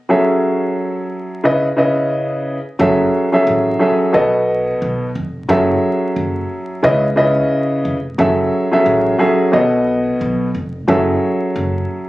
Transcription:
0.09 1.44 F#3 medium
0.09 1.43 C#4 medium
0.09 1.44 G#4 medium
0.09 1.45 A4 medium
0.09 1.45 E5 loud
1.44 1.66 C#3 medium
1.44 1.66 C#4 medium
1.44 1.66 E4 medium
1.44 1.67 B4 medium
1.44 1.67 D#5 loud
1.76 2.56 C#3 medium
1.76 2.57 C#4 medium
1.76 2.57 E4 medium
1.76 2.57 B4 medium
1.76 2.57 D#5 loud
2.79 3.07 F#1 loud
2.79 3.27 F#3 medium
2.79 3.28 C#4 medium
2.79 3.28 G#4 medium
2.79 3.28 A4 medium
2.79 3.28 E5 loud
3.32 3.77 F#3 medium
3.32 3.77 C#4 medium
3.32 3.77 G#4 medium
3.32 3.77 A4 medium
3.32 3.78 E5 loud
3.47 3.74 A1 loud
3.79 4.13 F#3 medium
3.79 4.14 C#4 medium
3.79 4.14 G#4 medium
3.79 4.12 A4 medium
3.79 4.14 E5 loud
4.13 4.69 B1 medium
4.13 5.07 B2 medium
4.13 5.08 B3 medium
4.13 5.08 A4 medium
4.13 5.08 C#5 medium
4.13 5.08 D#5 loud
4.82 5.09 B1 medium
5.15 5.43 F1 medium
5.48 5.76 F#1 loud
5.48 6.83 F#3 medium
5.48 6.82 C#4 medium
5.48 6.84 G#4 medium
5.48 6.84 A4 medium
5.48 6.84 E5 loud
6.16 6.44 F#1 loud
6.83 7.38 C#2 loud
6.83 7.05 C#3 medium
6.83 7.05 C#4 medium
6.83 7.06 E4 medium
6.83 7.06 B4 medium
6.83 7.06 D#5 loud
7.16 7.96 C#3 medium
7.16 7.96 C#4 medium
7.16 7.96 E4 medium
7.16 7.96 B4 medium
7.16 7.96 D#5 loud
7.85 8.12 F1 medium
8.18 8.46 F#1 loud
8.18 8.67 F#3 medium
8.18 8.67 C#4 medium
8.18 8.67 G#4 medium
8.18 8.67 A4 medium
8.18 8.68 E5 loud
8.71 9.16 F#3 medium
8.71 9.16 C#4 medium
8.71 9.17 G#4 medium
8.71 9.17 A4 medium
8.71 9.17 E5 loud
8.86 9.13 A1 loud
9.18 9.53 F#3 medium
9.18 9.53 C#4 medium
9.18 9.53 G#4 medium
9.18 9.51 A4 medium
9.18 9.54 E5 loud
9.52 10.08 B1 medium
9.52 10.47 B2 medium
9.52 10.47 B3 medium
9.52 10.47 A4 medium
9.52 10.47 C#5 medium
9.52 10.48 D#5 loud
10.21 10.48 B1 medium
10.55 10.82 F1 medium
10.88 11.15 F#1 loud
10.88 12.09 F#3 medium
10.88 12.09 C#4 medium
10.88 12.09 G#4 medium
10.88 12.09 A4 medium
10.88 12.09 E5 loud
11.56 11.83 F#1 loud

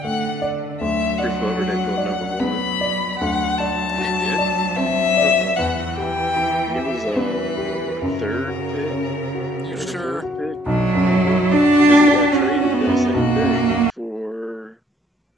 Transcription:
0.00 0.78 F#2 soft
0.00 0.84 D4 soft
0.00 0.42 D5 soft
0.04 0.82 D3 medium
0.04 0.67 A3 soft
0.04 0.43 F#5 medium
0.42 0.81 D5 medium
0.81 3.17 D2 medium
0.81 2.39 F#3 medium
0.81 1.20 E5 medium
1.18 1.82 D5 soft
1.18 2.42 F#5 medium
1.57 2.24 F#4 medium
1.97 2.65 D5 medium
2.39 3.18 F#3 medium
2.39 3.05 B3 medium
2.39 3.19 B5 medium
2.81 3.21 D5 medium
3.19 5.53 D2 medium
3.19 5.58 F#3 medium
3.19 3.60 F#5 medium
3.59 4.22 D5 soft
3.59 4.78 A5 loud
3.98 4.61 F#4 soft
4.38 5.02 D5 medium
4.76 5.41 C4 medium
4.76 5.58 E5 loud
5.17 5.57 D5 medium
5.56 8.01 E2 medium
5.56 7.16 E3 medium
5.56 5.97 F#5 medium
5.96 6.62 G4 soft
5.96 6.76 G5 medium
6.36 7.01 E4 medium
6.76 7.42 G4 medium
6.76 7.19 E5 medium
7.16 8.05 E3 medium
7.16 7.85 B3 soft
7.16 8.03 B4 medium
7.58 8.03 G4 soft
8.02 10.61 F#2 soft
8.02 10.45 C#3 medium
8.02 10.19 A#4 medium
8.48 9.18 F#4 soft
8.91 9.61 C#4 soft
9.35 10.05 F#4 soft
9.78 10.49 F#3 soft
10.22 10.66 F#4 medium
10.66 13.08 B1 medium
10.66 11.53 F#3 loud
10.66 11.10 D4 medium
10.95 11.41 F#2 medium
11.09 11.53 E4 medium
11.25 11.69 F#3 medium
11.52 12.33 D4 loud
11.52 11.96 D4 medium
11.52 11.94 F#4 medium
11.80 12.22 F#4 medium
11.92 12.36 G4 medium
12.07 12.49 D4 medium
12.32 12.75 C#4 medium
12.32 12.76 F#4 medium
12.32 13.13 F#4 medium
12.60 13.02 D4 medium
12.73 13.14 B3 loud
12.87 13.13 F#2 medium
13.13 13.90 B1 medium
13.13 13.90 A#3 loud
13.13 13.90 F#4 medium
13.42 13.83 F#2 medium
13.67 13.90 F#3 medium

